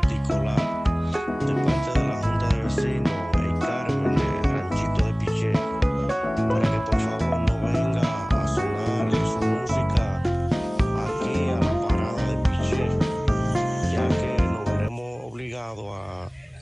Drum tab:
HH |xxxxxxxxx|xxxxxxxxx|xxxxxxxxx|xxxxxxxxx|
SD |--o---o--|--o--oo--|--o---o--|--o---o--|
BD |o--o---o-|o--o---o-|o--o---o-|o--o-----|

HH |xxxxxxxxx|xxxxxxxxx|
SD |-oo-o-o-o|--o-o-o--|
BD |o--o---o-|o--o---o-|